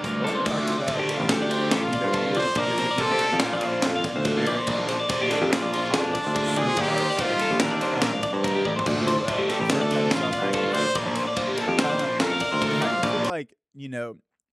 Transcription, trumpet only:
1.13 1.34 F4 medium
1.32 1.77 G4 loud
1.76 2.37 F4 medium
2.38 2.61 C5 loud
2.59 3.01 A#4 loud
3.00 3.42 A4 loud
3.41 4.25 F4 medium
5.30 5.53 D4 medium
5.51 5.96 F4 loud
5.94 6.60 D4 loud
6.58 6.82 G#4 loud
6.80 7.23 G4 loud
7.22 7.63 F4 loud
7.62 8.45 D4 medium
9.50 9.72 G4 medium
9.71 10.12 A4 loud
10.13 10.51 F4 medium
10.53 10.75 F4 medium
10.73 10.95 C5 loud
11.61 11.69 A4 medium
11.79 12.18 C5 loud
12.21 12.85 A#4 loud
12.83 13.04 F5 loud

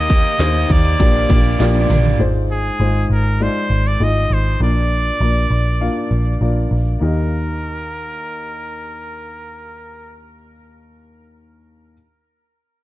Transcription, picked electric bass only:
0.00 0.24 D#2 loud
0.40 0.64 D#2 medium
0.70 0.95 D#2 loud
1.00 1.25 A#1 medium
1.30 1.55 A#1 medium
1.60 1.85 A#1 loud
1.90 2.14 A#1 medium
2.20 2.69 G#1 medium
2.80 3.04 G#1 medium
3.10 3.47 G#1 medium
3.70 3.95 G#1 medium
4.00 4.25 G#1 medium
4.30 4.55 G#1 medium
4.60 5.10 A#1 medium
5.20 5.45 A#1 medium
5.50 5.88 A#1 medium
6.11 6.36 A#1 medium
6.41 6.66 A#1 medium
6.71 6.96 A#1 medium
7.02 10.54 D#2 medium

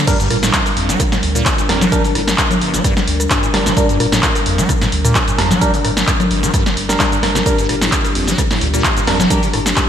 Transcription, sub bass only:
0.30 0.50 G1 loud
0.77 0.97 G1 medium
1.23 1.43 D2 medium
1.69 1.89 G1 medium
2.15 2.35 G1 loud
2.61 2.81 G1 medium
3.07 3.27 D2 medium
3.54 3.73 G1 medium
4.00 4.20 G1 loud
4.46 4.66 G1 medium
4.92 5.12 D2 medium
5.38 5.58 G1 medium
5.84 6.04 G1 loud
6.31 6.50 G1 medium
6.77 6.96 G1 medium
7.23 7.43 G1 medium
7.69 7.89 G1 loud
8.15 8.35 G1 medium
8.61 8.81 D2 medium
9.07 9.27 G1 loud
9.54 9.73 G1 loud

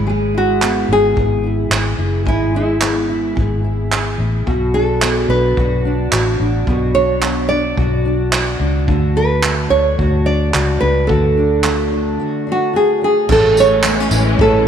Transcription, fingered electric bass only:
0.00 0.85 G#1 medium
0.88 1.14 G#1 medium
1.17 1.68 G#1 medium
1.70 1.96 G#1 medium
1.98 2.26 F#1 medium
2.26 3.33 G#1 medium
3.37 4.15 G#1 medium
4.18 4.44 A1 medium
4.47 5.26 B1 medium
5.29 5.54 B1 medium
5.57 6.08 B1 medium
6.12 6.38 A1 medium
6.40 6.65 A1 medium
6.67 7.74 B1 loud
7.77 8.56 B1 medium
8.60 8.85 C#2 medium
8.87 9.67 D2 medium
9.70 9.96 D2 medium
9.99 10.50 D2 loud
10.54 10.79 C#2 medium
10.81 11.07 C#2 medium
11.09 12.15 D2 loud
13.29 14.08 A1 medium
14.11 14.37 A1 medium
14.39 14.68 A1 loud

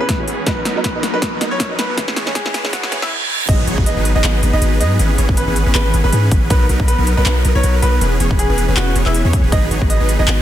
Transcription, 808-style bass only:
0.00 0.10 G#1 medium
0.09 0.26 G#2 loud
0.28 0.48 G#1 loud
0.66 0.74 B1 loud
0.76 0.93 B1 medium
0.95 1.12 B1 medium
1.14 1.20 B1 loud
1.41 1.49 B1 loud
1.52 1.58 B1 loud
1.79 1.96 B1 loud
3.49 3.66 G#1 loud
3.67 3.76 G#1 loud
3.78 3.95 G#1 loud
3.97 4.14 G#1 loud
4.16 4.22 G#1 loud
4.24 4.41 G#1 loud
4.43 4.51 G#1 loud
4.53 4.60 G#1 medium
4.62 4.82 G#1 loud
4.81 4.98 G#2 medium
4.99 5.17 G#1 loud
5.18 5.27 G#1 loud
5.29 5.46 G#1 loud
5.48 5.64 G#1 medium
5.67 5.73 G#1 loud
5.75 5.92 G#1 loud
5.94 6.02 G#1 loud
6.04 6.11 G#1 medium
6.13 6.30 G#2 loud
6.32 6.49 G#1 loud
6.50 6.68 B1 loud
6.69 6.78 B1 loud
6.80 6.97 B1 loud
6.99 7.15 B1 medium
7.18 7.24 B1 loud
7.26 7.43 B1 loud
7.45 7.53 B1 loud
7.55 7.62 B1 loud
7.64 7.81 B1 loud
7.83 8.00 B1 medium
8.01 8.19 E1 loud
8.20 8.29 E1 loud
8.31 8.47 E1 loud
8.50 8.66 E1 medium
8.69 8.75 E1 loud
8.77 8.94 E1 loud
8.96 9.04 E1 loud
9.06 9.23 E1 loud
9.25 9.42 E2 loud
9.44 9.51 E1 loud
9.52 9.70 G#1 loud
9.71 9.80 G#1 loud
9.82 9.98 G#1 loud
10.00 10.17 G#1 loud
10.19 10.26 G#1 loud
10.28 10.42 G#1 loud

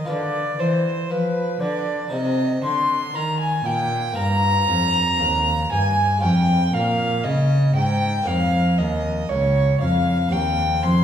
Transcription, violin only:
0.10 0.61 D5 medium
0.60 1.13 C5 medium
1.11 1.62 B4 medium
1.62 2.12 D5 medium
2.13 2.63 D#5 medium
2.64 3.17 C6 medium
3.15 3.40 A#5 medium
3.40 3.67 G#5 medium
3.66 4.17 G5 medium
4.18 5.68 A#5 loud
5.72 6.22 G#5 medium
6.23 6.76 G5 medium
6.74 7.25 F5 medium
7.24 7.75 D#5 medium
7.76 8.29 G5 medium
8.27 8.80 F5 medium
8.79 9.31 D#5 medium
9.29 9.80 C#5 medium
9.81 10.34 F5 medium
10.32 10.85 G5 medium
10.83 11.04 C6 loud

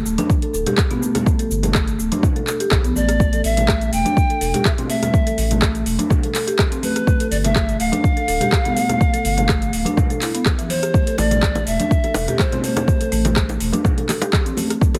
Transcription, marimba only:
0.05 0.18 A3 medium
0.18 0.24 D4 loud
0.42 0.52 A4 loud
0.54 0.65 A4 loud
0.67 0.77 G4 loud
0.91 1.02 B3 loud
1.02 1.15 A3 medium
1.26 1.33 A3 medium
1.39 1.49 A4 loud
1.64 1.73 A3 medium
1.75 1.86 A3 loud
1.99 2.11 A3 medium
2.12 2.18 D4 loud
2.36 2.46 A4 loud
2.47 2.59 A4 loud
2.60 2.71 G4 loud
2.85 2.95 B3 loud
2.96 3.08 A3 medium
3.20 3.27 A3 medium
3.33 3.43 A4 loud
3.57 3.67 A3 medium
3.69 3.80 A3 loud
3.93 4.05 A3 medium
4.06 4.12 D4 loud
4.30 4.40 A4 loud
4.41 4.53 A4 loud
4.54 4.64 G4 loud
4.78 4.89 C4 loud
4.90 5.02 A3 medium
5.14 5.21 A3 medium
5.27 5.37 A4 loud
5.51 5.61 A3 medium
5.62 5.74 A3 loud
5.86 5.98 A3 medium
5.99 6.05 D4 loud
6.23 6.33 A4 loud
6.34 6.46 A4 loud
6.47 6.58 G4 loud
6.72 6.82 C4 loud
6.83 6.95 A3 medium
7.07 7.14 A3 medium
7.20 7.30 A4 loud
7.44 7.54 A3 medium
7.55 7.67 A3 loud
7.80 7.92 A3 medium
7.93 7.99 D4 loud
8.17 8.27 A4 loud
8.28 8.40 A4 loud
8.41 8.51 G4 loud
8.65 8.76 B3 loud
8.76 8.89 A3 medium
9.00 9.08 A3 medium
9.13 9.24 A4 loud
9.38 9.48 A3 medium
9.49 9.61 A3 loud
9.73 9.85 A3 medium
9.86 9.92 D4 loud
10.10 10.20 A4 loud
10.22 10.33 E4 medium
10.35 10.45 B3 medium
10.59 10.69 E3 loud
10.70 10.82 E3 medium
10.83 10.93 G4 medium
10.94 11.01 A3 medium
11.07 11.17 A4 loud
11.18 11.30 A3 loud
11.31 11.41 A3 medium
11.67 11.79 A3 medium
11.80 11.86 D4 loud
12.04 12.14 A4 loud
12.15 12.27 A4 loud
12.28 12.38 G4 loud
12.52 12.63 C4 loud
12.64 12.76 A3 medium
12.88 12.95 A3 medium
13.01 13.11 A4 loud
13.12 13.24 A3 loud
13.25 13.35 A3 medium
13.60 13.73 A3 medium
13.73 13.79 D4 loud
13.97 14.08 A4 loud
14.09 14.20 A4 loud
14.22 14.32 G4 loud
14.46 14.57 C4 loud
14.57 14.70 A3 medium
14.82 14.88 A3 medium
14.94 14.99 A4 loud

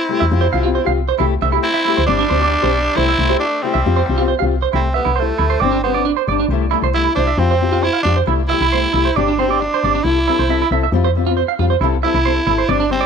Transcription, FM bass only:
0.22 0.29 E2 medium
0.31 0.48 F2 loud
0.54 0.79 C2 medium
0.87 1.12 C2 medium
1.20 1.37 C2 loud
1.42 1.59 C2 medium
1.98 2.06 D2 medium
2.08 2.25 G1 loud
2.31 2.56 D2 medium
2.64 2.89 B1 medium
2.98 3.14 C2 medium
3.18 3.36 C2 medium
3.75 3.83 C2 medium
3.86 4.03 F2 loud
4.09 4.34 C2 medium
4.42 4.67 C2 medium
4.74 5.00 C2 medium
5.06 5.32 C2 medium
5.39 5.57 D2 medium
5.61 6.13 G1 loud
6.28 6.45 G1 medium
6.48 6.75 C2 medium
6.82 7.08 C2 medium
7.17 7.34 C2 medium
7.38 7.89 F2 loud
8.05 8.22 F2 medium
8.28 8.53 C2 medium
8.61 8.86 C2 medium
8.94 9.11 C2 medium
9.17 9.68 G1 loud
9.84 10.00 G1 medium
10.05 10.30 C2 medium
10.39 10.64 C2 medium
10.71 10.88 C2 medium
10.92 11.44 F2 loud
11.59 11.76 F2 medium
11.81 12.07 C2 medium
12.14 12.40 C2 medium
12.47 12.64 G#1 medium
12.69 13.06 G1 loud

